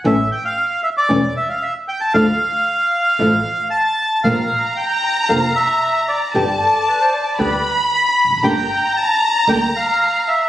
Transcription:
X:1
M:4/4
L:1/16
Q:1/4=115
K:Gdor
V:1 name="Violin section"
z16 | z16 | b16 | a8 =b8 |
b16 |]
V:2 name="Bandoneon"
e2 g f3 e d3 e f e2 g a | f12 a4 | f4 g4 f2 e4 d2- | d8- d2 z2 =b4 |
g4 a4 g2 f4 e2 |]
V:3 name="Clarinet"
z16 | z16 | z16 | z2 A2 =B c d2 B3 z4 z |
z16 |]
V:4 name="Nylon-string guitar"
[E,A,^CE]2 z6 [E,A,CE]2 z6 | [D,F,A,DE]2 z6 [D,F,A,DE]2 z6 | [D,B,CF]2 z6 [D,B,CF]2 z6 | [D,G,=B,G]2 z6 [D,G,B,G]2 z6 |
[D,G,B,DG]2 z6 [D,G,B,DG]2 z6 |]
V:5 name="Upright bass" clef=bass
A,,,3/2 z6 z/2 E,,,3/2 z6 z/2 | D,,3/2 z6 z/2 A,,,3/2 z6 z/2 | B,,,3/2 z6 z/2 F,,,3/2 z6 z/2 | G,,,3/2 z6 z/2 D,,3/2 z4 z E,,,/2 F,,,/2 ^F,,,/2 |
G,,,3/2 z6 z/2 D,,3/2 z6 z/2 |]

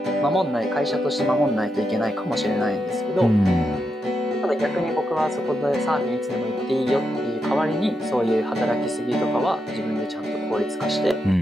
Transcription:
X:1
M:4/4
L:1/8
Q:1/4=106
K:Dmix
V:1 name="Steel-string acoustic guitar"
[G,,D,G,B,DG] [G,B,DG] [G,B,DG] [G,B,DG] [G,,D,G,B,DG] [G,B,DG] [G,B,DG] [G,B,DG] | [D,F,A,B,F] [A,B,F] [F,A,B,F] [A,B,F] [D,F,A,B,F] [A,B,F] [F,A,B,F] [A,B,F] | [D,F,A,B,F] [A,B,F] [F,A,B,F] [A,B,F] [D,F,A,B,F] [A,B,F] [F,A,B,F] [A,B,F] | [D,F,A,DF] [A,DF] [D,F,A,DF] [A,DF] [F,A,DF] [A,DF] [D,F,A,DF] [A,DF] |
[D,F,A,DF] [A,DF] [D,F,A,DF] [A,DF] [F,A,DF] [A,DF] [D,F,A,DF] [A,DF] |]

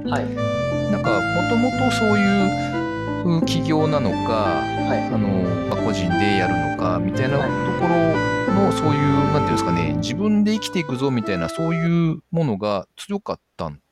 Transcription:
X:1
M:5/8
L:1/16
Q:1/4=89
K:Am
V:1 name="Accordion"
z2 d4 f4- | f6 B3 z | z2 d2 a2 g4 | z2 d2 e2 g4 |
z2 c2 B2 G2 B2 | A8 z2 | z2 B2 A2 e4 |]
V:2 name="Felt piano"
B,4 D2 E,2 D2 | B,4 D2 E2 D2 | C4 D2 E2 D2 | C4 D2 E2 D2 |
D4 D2 E2 D2 | C4 D2 E2 D2 | D4 C2 E2 G2 |]
V:3 name="String section"
z8 z2 | z8 z2 | [A,CG]8- [A,CG]2- | [A,CG]8- [A,CG]2 |
[B,,F,G,]8- [B,,F,G,]2 | [A,CG]8- [A,CG]2 | z8 z2 |]
V:4 name="Double bass" clef=bass
A,,, z A,, F,,,4 A,,,3 | A,,, z A,, F,,,4 A,,,3 | A,,, z A,, G,,,4 A,,,3 | A,,, z A,, G,,,4 A,,,3 |
A,,, z A,, F,,,4 A,,,3 | A,,, z A,, G,,,4 A,,,3 | z8 z2 |]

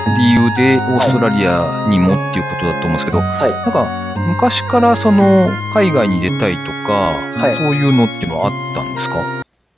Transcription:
X:1
M:3/4
L:1/16
Q:1/4=57
K:Db
V:1 name="Violin"
b8 a4 | g4 b4 c'4 | d'4 e'2 d'2 c'2 b2 |]
V:2 name="Oboe"
a2 g2 f2 e2 d c3 | e2 d2 c2 B A G F E z | D8 z2 B2 |]
V:3 name="Pipe organ"
z2 [A,CG]4 [A,CG]2 z2 [A,DF]2 | z2 [B,DG]2 z2 [D=E]2 z2 [C_E]2 | z2 [DF]4 [DF]4 [DF]2 |]
V:4 name="Pipe organ" clef=bass
A,,4 C,4 D,4 | G,,4 =G,,4 A,,4 | D,4 B,,4 C,4 |]
V:5 name="Cello" clef=bass
A,,4 C,4 D,4 | G,,4 =G,,4 A,,4 | D,4 B,,4 C,4 |]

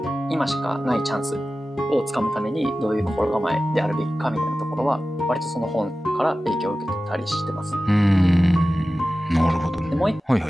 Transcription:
X:1
M:4/4
L:1/8
Q:1/4=71
K:Db
V:1 name="Celesta"
d' e' e'2 d' c' d'2 | b d' c'2 b2 c' b | d' e' e'2 d' c' c'2 |]
V:2 name="Nylon-string guitar"
D, A, A A, A A, F A, | E, B, B B, B B, G B, | A,, E, E E, E E, C E, |]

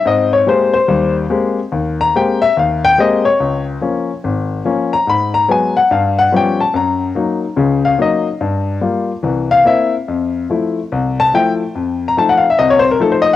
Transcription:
X:1
M:4/4
L:1/16
Q:"Swing" 1/4=144
K:Ab
V:1 name="Grand piano"
e2 d2 c2 c4 z6 | z2 b2 g2 _f2 =f2 g2 e2 d2- | [K:Fphr] d2 z12 b2 | _c'2 b2 a2 g2 f2 g2 =g2 =a2 |
b6 z4 f2 e2 z2 | z8 z2 f2 =e2 z2 | z8 z2 =a2 =g2 z2 | z3 b =a g f _f e d c B =A c e z |]
V:2 name="Grand piano" clef=bass
[A,,C]4 [A,B,CG]2 z2 [E,,G,]4 [A,B,CG]2 z2 | E,,4 [A,B,CG]2 z2 E,,4 [A,B,CG]2 z2 | [K:Fphr] D,,4 [F,B,D]2 z2 A,,,4 [F,B,D]2 z2 | A,,4 [G,A,_C]2 z2 =G,,4 [F,=G,=B,^C]2 z2 |
G,,4 [G,B,E]2 z2 [D,,D,]4 [G,B,E]2 z2 | =G,,4 [=G,B,F]2 z2 [C,,=E,]4 [B,C=E]2 z2 | F,,4 [F,=A,=E]2 z2 C,,4 [F,A,E]2 z2 | F,,4 [F,=A,E]2 z2 [C,,C,]4 [F,A,E]2 z2 |]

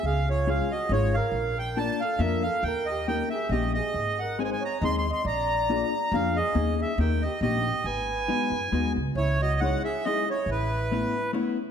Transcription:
X:1
M:3/4
L:1/16
Q:"Swing" 1/4=139
K:D#phr
V:1 name="Accordion"
^e2 c2 e2 d2 c2 e2- | ^e2 =g2 =a2 e2 =e2 ^e2 | =g2 d2 g2 e2 d2 d2- | d2 f2 g/2 g/2 g a2 (3^b2 b2 b2 |
a8 ^e2 d2- | d2 e2 =g2 d2 d4 | g8- g2 z2 | [K:C#m] c2 d2 f2 e2 d2 c2 |
B8 z4 |]
V:2 name="Flugelhorn"
G2 ^E2 G2 F2 E2 A2- | A2 A2 =d2 =A2 ^A2 =A2 | A2 =G2 A2 ^G2 =G2 ^G2- | G2 A2 ^B/2 B/2 B c2 (3d2 d2 d2 |
=d8 G2 G2- | G2 G2 A2 =G2 G4 | B8- B2 z2 | [K:C#m] E2 F2 c2 G2 G2 E2 |
E8 z4 |]
V:3 name="Hollow-body jazz guitar"
z4 [G,C^EG]2 z2 [G,CEG]2 z2 | z4 [A,=D^EA]2 z2 [A,DEA]2 z2 | z4 [A,CD=G]2 z2 [A,CDG]2 z2 | z4 [G,^B,DG]2 z2 [G,B,DG]2 z2 |
z4 [A,=D^EG]2 z2 [A,DEG]2 z2 | [A,CDG]4 [A,CD=G]2 z2 [A,CDG]2 z2 | z4 [G,B,DF]2 z2 [G,B,DF]2 z2 | [K:C#m] z4 [G,CDE]2 z2 [G,CDE]2 z2 |
z4 [A,B,CE]2 z2 [A,B,CE]2 z2 |]
V:4 name="Upright bass" clef=bass
C,,8 G,,,4 | A,,,8 ^E,,4 | D,,8 A,,,4 | G,,,8 D,,4 |
A,,,8 ^E,,4 | D,,4 D,,4 A,,,4 | G,,,6 F,,2 D,,2 C,,2 | [K:C#m] C,,8 z4 |
A,,,8 z4 |]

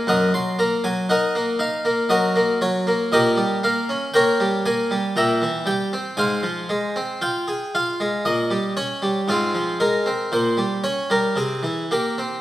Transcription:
X:1
M:3/4
L:1/16
Q:1/4=58
K:Ebdor
V:1 name="Harpsichord"
[Beg] c' b a [Beg]2 f2 [GBe]2 d2 | [K:Fm] [GBe]2 f2 [Bdg]2 a2 [=egb]2 g2 | [cfa]4 g2 f2 e2 d2 | [CFA]2 B2 c2 d B A2 G2 |]
V:2 name="Harpsichord" clef=bass
G,, G, B, G, E B, E B, G, B, G, B, | [K:Fm] B,, G, B, D B, G, B, G, B,, =E, G, C | A,, F, A, C F A F A, B,, G, D G, | A,, F, A, C B,, G, D G, C, =E, B, C |]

